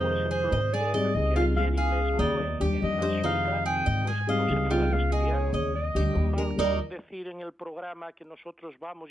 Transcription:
0.00 0.46 F2 medium
0.00 0.72 C3 medium
0.00 0.72 D#3 medium
0.00 0.73 G#3 medium
0.00 0.72 C4 medium
0.00 0.30 D#4 medium
0.00 0.74 F4 medium
0.00 0.30 C5 loud
0.31 0.51 G#4 medium
0.31 0.75 C5 loud
0.52 1.11 G#2 medium
0.52 0.73 D#5 medium
0.73 0.94 G#4 medium
0.73 0.94 D5 loud
0.73 muted nylon-string guitar stroke medium
0.94 1.13 G3 medium
0.94 1.14 C4 medium
0.94 1.14 D#4 medium
0.94 1.14 G#4 medium
0.94 1.16 D5 medium
0.94 1.35 D#5 medium
1.14 2.13 C#2 medium
1.14 1.35 G3 medium
1.14 1.35 C4 medium
1.14 1.35 D#4 medium
1.14 1.34 G#4 medium
1.14 1.36 D#5 loud
1.35 1.56 G3 medium
1.35 1.56 C4 medium
1.35 1.56 D#4 medium
1.35 1.76 F4 medium
1.35 1.56 G#4 medium
1.35 1.46 F5 medium
1.56 2.39 C#3 medium
1.56 2.39 G#3 medium
1.56 2.40 B3 medium
1.56 2.40 F4 medium
1.56 2.40 G#4 medium
1.56 1.66 F5 loud
1.77 2.18 G#4 medium
1.77 2.16 F5 loud
2.19 2.58 D#2 loud
2.19 2.60 D#4 medium
2.19 2.59 D5 medium
2.40 muted nylon-string guitar stroke medium
2.60 2.80 D#2 medium
2.60 2.81 G3 medium
2.60 2.81 D4 medium
2.60 2.81 G4 medium
2.60 3.02 G4 medium
2.81 3.81 F2 medium
2.81 3.02 D#3 soft
2.81 3.02 G3 medium
2.81 3.02 D4 medium
2.81 3.01 G4 medium
2.81 3.21 D#5 loud
3.02 3.23 G3 medium
3.02 3.23 D4 medium
3.02 3.22 G4 medium
3.02 3.23 C5 medium
3.22 4.06 C3 medium
3.22 4.06 D#3 medium
3.22 4.07 G#3 medium
3.22 4.06 C4 medium
3.22 3.64 D#4 medium
3.22 4.07 F4 medium
3.22 3.63 F5 loud
3.66 3.86 G#4 medium
3.66 4.10 G5 loud
3.86 4.45 G#2 loud
3.86 4.07 D#5 medium
4.07 4.28 G#4 medium
4.07 4.29 G#5 medium
4.07 muted nylon-string guitar stroke medium
4.27 4.48 G3 medium
4.27 4.48 C4 medium
4.27 4.49 D#4 medium
4.27 4.48 G#4 medium
4.27 4.69 D#5 medium
4.27 4.72 F5 loud
4.49 5.47 C#2 medium
4.49 4.69 G3 medium
4.49 4.69 C4 soft
4.49 4.69 D#4 medium
4.49 4.69 G#4 medium
4.70 4.90 G3 medium
4.70 4.91 C4 medium
4.70 4.90 D#4 medium
4.70 5.11 F4 medium
4.70 4.90 G#4 medium
4.70 4.94 G5 medium
4.89 5.73 C#3 medium
4.89 5.74 G#3 medium
4.89 5.74 B3 medium
4.89 5.75 F4 medium
4.89 5.75 G#4 medium
4.89 5.12 F5 medium
5.12 5.53 G#4 medium
5.12 5.35 D#5 medium
5.33 5.54 C#5 medium
5.53 5.92 D#2 medium
5.53 5.74 C#5 medium
5.53 5.94 D#5 medium
5.74 6.34 D#5 medium
5.74 muted nylon-string guitar stroke medium
5.95 6.15 D2 medium
5.95 6.16 G3 medium
5.95 6.16 D4 medium
5.95 6.16 G4 medium
5.95 6.37 G4 medium
6.15 6.53 D#2 medium
6.15 6.36 D#3 medium
6.15 6.37 G3 medium
6.15 6.37 D4 medium
6.15 6.36 G4 medium
6.37 6.57 G3 medium
6.37 6.58 D4 medium
6.37 6.57 G4 medium
6.37 6.58 A#4 medium
6.57 6.78 D#2 medium
6.57 6.75 D#3 medium
6.57 6.75 G3 medium
6.57 6.75 D4 medium
6.57 6.78 D#4 medium
6.57 6.76 G4 medium
6.57 6.78 A#4 medium
6.57 6.79 D5 loud
6.57 6.78 D#5 medium

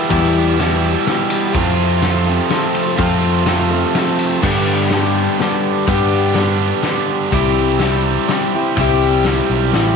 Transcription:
0.00 0.10 E4 soft
0.00 0.10 G4 medium
0.09 1.52 E2 medium
0.09 0.95 E2 medium
0.09 1.53 B2 medium
0.09 0.58 E3 medium
0.09 0.56 G3 medium
0.09 0.58 B3 medium
0.09 0.59 E4 medium
0.09 0.59 G4 medium
0.09 kick loud
0.09 ride medium
0.57 1.05 G3 medium
0.57 1.07 B3 medium
0.57 1.07 E4 medium
0.57 snare medium
0.57 ride medium
0.61 1.08 G4 medium
1.07 1.55 G3 medium
1.07 1.56 B3 medium
1.07 1.56 E4 medium
1.07 1.57 G4 medium
1.07 snare medium
1.07 ride medium
1.30 ride medium
1.53 2.95 F2 medium
1.53 2.39 F2 loud
1.53 2.97 C3 medium
1.53 2.02 F3 medium
1.53 2.97 A3 medium
1.53 kick loud
1.53 ride medium
1.57 2.03 C4 medium
1.57 2.04 F4 medium
1.57 2.04 A4 medium
2.02 2.27 F3 medium
2.02 2.28 C4 medium
2.02 2.26 F4 medium
2.02 2.25 A4 medium
2.02 snare medium
2.02 ride medium
2.26 2.50 C4 soft
2.26 2.51 F4 soft
2.26 2.51 A4 soft
2.49 2.96 F3 medium
2.49 2.97 C4 medium
2.49 2.98 F4 medium
2.49 snare medium
2.49 ride medium
2.53 2.98 A4 medium
2.75 ride medium
2.97 4.41 F2 medium
2.97 3.84 F2 medium
2.97 4.42 C3 medium
2.97 3.44 F3 medium
2.97 4.42 A3 loud
2.97 3.45 C4 medium
2.97 3.47 F4 medium
2.97 3.48 A4 medium
2.97 kick medium
2.97 ride medium
3.45 3.70 F3 medium
3.45 3.71 C4 medium
3.45 3.72 F4 medium
3.45 snare medium
3.45 ride medium
3.49 3.69 A4 medium
3.71 3.94 C4 soft
3.71 3.96 F4 soft
3.71 3.95 A4 soft
3.95 4.43 F3 medium
3.95 4.43 C4 medium
3.95 4.43 F4 medium
3.95 4.44 A4 medium
3.95 snare medium
3.95 ride medium
4.19 ride medium
4.42 4.91 G2 medium
4.42 5.28 G2 medium
4.42 4.91 D3 medium
4.42 4.90 G3 medium
4.42 4.91 B3 medium
4.42 4.92 D4 medium
4.42 4.94 G4 medium
4.42 kick medium
4.42 crash medium
4.90 5.38 G3 medium
4.90 5.38 B3 medium
4.90 5.40 D4 medium
4.90 5.42 G4 medium
4.90 snare medium
4.90 closed hi-hat medium
5.38 5.87 G3 medium
5.38 5.86 B3 medium
5.38 5.87 D4 medium
5.38 5.89 G4 medium
5.38 snare medium
5.38 closed hi-hat medium
5.86 6.35 G2 medium
5.86 6.72 G2 medium
5.86 6.36 D3 medium
5.86 6.35 G3 medium
5.86 6.36 B3 medium
5.86 6.36 D4 medium
5.86 6.39 G4 medium
5.86 kick medium
5.86 closed hi-hat medium
6.35 6.82 G3 medium
6.35 6.83 B3 medium
6.35 6.83 D4 medium
6.35 snare medium
6.35 closed hi-hat medium
6.40 6.86 G4 medium
6.82 7.32 G3 medium
6.82 7.32 B3 medium
6.82 7.33 D4 medium
6.82 7.34 G4 medium
6.82 snare medium
6.82 closed hi-hat medium
7.32 8.17 C2 medium
7.32 7.81 C3 medium
7.32 8.75 E3 medium
7.32 7.79 G3 medium
7.32 7.79 C4 medium
7.32 7.81 E4 medium
7.32 7.83 G4 medium
7.32 kick loud
7.32 closed hi-hat medium
7.79 8.28 G3 medium
7.79 8.28 C4 medium
7.79 8.29 E4 medium
7.79 8.31 G4 medium
7.79 snare medium
7.79 closed hi-hat medium
8.28 8.53 G3 medium
8.28 8.53 C4 medium
8.28 8.54 E4 medium
8.28 8.53 G4 medium
8.28 snare medium
8.28 closed hi-hat medium
8.54 8.78 C4 soft
8.54 8.78 E4 soft
8.54 8.78 G4 soft
8.76 9.40 C2 medium
8.76 9.26 C3 medium
8.76 9.95 E3 medium
8.76 9.25 G3 medium
8.76 9.25 C4 medium
8.76 kick medium
8.76 closed hi-hat medium
8.80 9.26 E4 medium
8.80 9.29 G4 medium
9.25 9.74 G3 medium
9.25 9.74 C4 medium
9.25 9.75 E4 medium
9.25 snare medium
9.25 closed hi-hat medium
9.29 9.76 G4 medium
9.50 9.71 B1 medium
9.73 9.95 A1 medium
9.73 9.95 G3 medium
9.73 9.95 C4 medium
9.73 9.95 E4 medium
9.73 9.95 G4 medium
9.73 snare medium
9.73 closed hi-hat medium

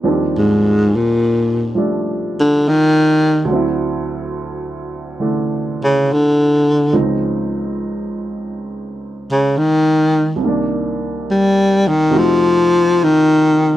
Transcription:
0.03 3.48 D#2 soft
0.03 3.48 D#3 soft
0.03 1.73 F3 soft
0.03 1.75 G3 soft
0.03 3.49 C4 soft
0.03 1.77 D4 medium
0.38 0.97 G#2 medium
0.95 1.78 A#2 medium
1.75 3.48 F3 soft
1.75 3.48 G3 soft
1.75 3.49 A3 soft
1.75 3.49 D4 soft
2.40 2.70 D3 medium
2.69 3.51 D#3 medium
3.45 6.93 D2 medium
3.45 5.18 D3 medium
3.50 6.95 F#3 soft
3.50 6.92 C4 soft
3.55 6.98 E4 medium
5.20 6.94 D3 soft
5.20 6.94 E3 soft
5.20 6.95 A3 soft
5.20 6.95 D4 soft
5.84 6.14 C#3 medium
6.13 6.97 D3 medium
6.93 10.39 C#2 medium
6.93 10.39 C#3 medium
6.93 10.39 F3 soft
6.93 10.39 C4 soft
6.93 10.40 D#4 medium
9.31 9.59 C#3 medium
9.58 10.42 D#3 medium
10.36 12.09 C2 soft
10.36 12.10 C3 soft
10.42 12.12 D#3 soft
10.42 12.13 A#3 soft
10.48 12.15 D4 medium
11.31 11.89 G3 medium
11.88 12.20 D#3 medium
12.10 13.76 F2 medium
12.10 13.76 C3 medium
12.10 13.76 F#4 medium
12.15 13.05 F3 medium
12.15 13.76 A3 medium
12.15 13.76 D#4 medium
13.04 13.76 D#3 medium

